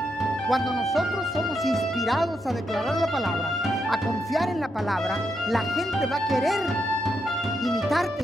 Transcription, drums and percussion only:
0.20 frame drum medium
0.59 frame drum medium
0.97 frame drum medium
1.35 frame drum medium
1.74 frame drum medium
2.12 frame drum medium
2.50 frame drum medium
2.88 frame drum medium
3.25 frame drum medium
3.64 frame drum medium
4.02 frame drum medium
4.40 frame drum medium
4.79 frame drum medium
5.15 frame drum medium
5.54 frame drum medium
5.93 frame drum medium
6.30 frame drum medium
6.68 frame drum medium
7.05 frame drum medium
7.44 frame drum medium
7.82 frame drum medium
8.01 frame drum soft

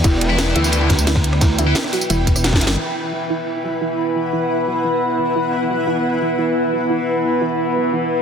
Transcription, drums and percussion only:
0.04 kick loud
0.04 closed hi-hat medium
0.04 ride loud
0.04 tambourine medium
0.21 closed hi-hat loud
0.21 ride medium
0.30 ride soft
0.38 snare loud
0.38 closed hi-hat medium
0.38 ride medium
0.38 tambourine medium
0.56 closed hi-hat loud
0.56 ride medium
0.64 snare soft
0.64 tambourine medium
0.72 closed hi-hat medium
0.72 ride medium
0.72 tambourine medium
0.81 ride soft
0.89 kick medium
0.89 snare soft
0.89 snare loud
0.89 closed hi-hat loud
0.89 ride medium
0.99 tambourine medium
1.07 snare loud
1.07 closed hi-hat medium
1.07 ride medium
1.07 tambourine medium
1.15 kick loud
1.15 cross-stick soft
1.15 snare loud
1.15 ride medium
1.24 closed hi-hat loud
1.33 cross-stick soft
1.33 ride medium
1.41 kick loud
1.41 snare loud
1.41 closed hi-hat medium
1.41 ride medium
1.41 tambourine medium
1.58 closed hi-hat loud
1.58 ride medium
1.58 tambourine soft
1.75 snare loud
1.75 closed hi-hat medium
1.75 ride medium
1.75 tambourine medium
1.84 cross-stick soft
1.84 snare soft
1.93 open hi-hat medium
1.93 ride medium
1.93 tambourine soft
2.01 tambourine medium
2.10 closed hi-hat medium
2.10 ride medium
2.10 tambourine medium
2.27 kick medium
2.27 closed hi-hat loud
2.27 ride medium
2.27 tambourine soft
2.36 cross-stick soft
2.36 tambourine medium
2.44 snare loud
2.44 snare medium
2.44 closed hi-hat medium
2.44 ride medium
2.44 tambourine medium
2.53 kick loud
2.53 snare loud
2.53 ride medium
2.56 snare medium
2.61 snare loud
2.61 closed hi-hat loud
2.61 ride medium
2.67 snare loud
2.67 tambourine soft
2.78 crash medium

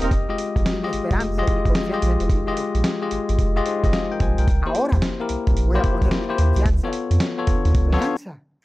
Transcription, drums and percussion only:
0.02 closed hi-hat medium
0.11 kick loud
0.11 closed hi-hat medium
0.38 closed hi-hat medium
0.56 kick medium
0.56 closed hi-hat soft
0.66 snare loud
0.66 closed hi-hat medium
0.93 closed hi-hat medium
1.11 kick medium
1.11 closed hi-hat soft
1.20 closed hi-hat medium
1.47 kick medium
1.47 closed hi-hat medium
1.65 kick medium
1.65 closed hi-hat soft
1.75 snare loud
1.75 closed hi-hat medium
2.02 closed hi-hat medium
2.20 closed hi-hat medium
2.29 kick loud
2.29 closed hi-hat medium
2.57 closed hi-hat medium
2.75 closed hi-hat soft
2.84 snare loud
2.84 closed hi-hat medium
3.11 closed hi-hat medium
3.29 closed hi-hat soft
3.39 kick medium
3.39 closed hi-hat medium
3.66 closed hi-hat medium
3.84 kick medium
3.84 closed hi-hat medium
3.93 snare loud
3.93 closed hi-hat medium
4.20 kick loud
4.20 closed hi-hat medium
4.38 closed hi-hat medium
4.48 kick loud
4.48 closed hi-hat medium
4.75 closed hi-hat medium
4.92 kick medium
4.92 closed hi-hat medium
5.02 snare loud
5.02 closed hi-hat medium
5.29 closed hi-hat medium
5.47 kick medium
5.47 closed hi-hat soft
5.57 closed hi-hat medium
5.84 kick medium
5.84 closed hi-hat medium
6.02 kick medium
6.02 closed hi-hat soft
6.11 snare loud
6.11 closed hi-hat medium
6.38 closed hi-hat medium
6.56 closed hi-hat medium
6.66 kick loud
6.66 closed hi-hat medium
6.93 closed hi-hat medium
7.11 closed hi-hat soft
7.20 snare loud
7.20 closed hi-hat medium
7.47 kick medium
7.47 closed hi-hat medium
7.65 closed hi-hat soft
7.75 kick medium
7.75 closed hi-hat medium
7.93 snare medium
8.02 closed hi-hat medium

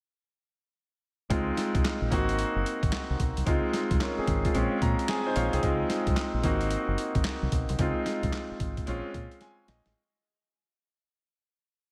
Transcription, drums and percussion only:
1.30 kick loud
1.30 closed hi-hat medium
1.57 snare medium
1.57 closed hi-hat medium
1.75 kick medium
1.75 closed hi-hat medium
1.85 snare loud
1.85 clap medium
1.85 closed hi-hat medium
2.12 kick medium
2.12 closed hi-hat medium
2.29 closed hi-hat medium
2.39 closed hi-hat medium
2.66 closed hi-hat medium
2.83 kick medium
2.83 closed hi-hat soft
2.92 snare loud
2.92 clap loud
2.92 closed hi-hat medium
3.20 kick medium
3.20 closed hi-hat medium
3.37 closed hi-hat medium
3.47 kick loud
3.47 closed hi-hat medium
3.74 snare medium
3.74 closed hi-hat medium
3.91 kick medium
3.91 closed hi-hat medium
4.01 snare loud
4.01 clap medium
4.01 closed hi-hat medium
4.28 kick medium
4.28 closed hi-hat medium
4.45 kick medium
4.45 closed hi-hat medium
4.55 closed hi-hat medium
4.82 kick loud
4.82 closed hi-hat medium
4.99 closed hi-hat soft
5.09 snare loud
5.09 clap loud
5.09 closed hi-hat medium
5.36 closed hi-hat medium
5.53 closed hi-hat medium
5.63 kick loud
5.63 closed hi-hat medium
5.90 snare medium
5.90 closed hi-hat medium
6.07 kick medium
6.07 closed hi-hat medium
6.17 snare loud
6.17 clap medium
6.17 closed hi-hat medium
6.44 kick medium
6.44 closed hi-hat medium
6.61 closed hi-hat medium
6.71 closed hi-hat medium
6.98 closed hi-hat medium
7.15 kick medium
7.15 closed hi-hat soft
7.24 snare loud
7.24 clap medium
7.24 closed hi-hat medium
7.52 kick medium
7.52 closed hi-hat medium
7.69 closed hi-hat medium
7.79 kick loud
7.79 closed hi-hat medium
8.06 snare medium
8.06 closed hi-hat medium
8.23 kick medium
8.23 closed hi-hat medium
8.33 snare loud
8.33 clap medium
8.33 closed hi-hat medium
8.60 kick medium
8.60 closed hi-hat medium
8.77 kick medium
8.77 closed hi-hat medium
8.87 closed hi-hat medium
9.14 kick loud
9.14 closed hi-hat medium
9.31 closed hi-hat medium
9.41 snare medium
9.41 closed hi-hat medium
9.68 snare medium
9.68 closed hi-hat medium
9.86 snare medium
9.86 closed hi-hat medium

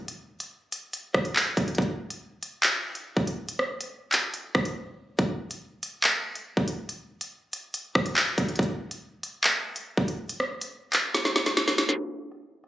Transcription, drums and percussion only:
0.08 closed hi-hat medium
0.40 closed hi-hat medium
0.72 closed hi-hat medium
0.93 closed hi-hat medium
1.14 kick loud
1.14 cross-stick medium
1.25 closed hi-hat medium
1.36 clap loud
1.57 kick loud
1.57 closed hi-hat medium
1.68 closed hi-hat medium
1.75 kick loud
1.75 closed hi-hat medium
1.82 closed hi-hat medium
2.10 closed hi-hat medium
2.43 closed hi-hat medium
2.63 clap loud
2.63 closed hi-hat medium
2.95 closed hi-hat medium
3.17 kick loud
3.27 closed hi-hat medium
3.49 closed hi-hat medium
3.59 cross-stick medium
3.81 closed hi-hat medium
4.12 clap medium
4.12 closed hi-hat medium
4.34 closed hi-hat medium
4.55 kick loud
4.55 cross-stick medium
4.65 closed hi-hat medium
5.19 kick loud
5.19 closed hi-hat medium
5.51 closed hi-hat medium
5.83 closed hi-hat medium
6.04 clap loud
6.04 closed hi-hat medium
6.35 closed hi-hat medium
6.57 kick loud
6.68 closed hi-hat medium
6.89 closed hi-hat medium
7.21 closed hi-hat medium
7.53 closed hi-hat medium
7.74 closed hi-hat medium
7.95 kick loud
7.95 cross-stick medium
8.06 closed hi-hat medium
8.17 clap loud
8.38 kick loud
8.38 closed hi-hat medium
8.48 closed hi-hat medium
8.56 kick loud
8.56 closed hi-hat medium
8.63 closed hi-hat medium
8.91 closed hi-hat medium
9.23 closed hi-hat medium
9.44 clap loud
9.44 closed hi-hat medium
9.76 closed hi-hat medium
9.97 kick loud
10.08 closed hi-hat medium
10.29 closed hi-hat medium
10.40 cross-stick medium
10.61 closed hi-hat medium
10.93 clap medium
10.93 closed hi-hat medium
11.15 snare medium
11.15 closed hi-hat medium
11.25 snare medium
11.36 snare medium
11.46 snare medium
11.46 closed hi-hat medium
11.57 snare loud
11.68 snare medium
11.78 snare loud
11.78 closed hi-hat medium
11.89 snare medium
11.89 closed hi-hat medium
12.00 closed hi-hat medium
12.32 closed hi-hat medium
12.64 closed hi-hat medium

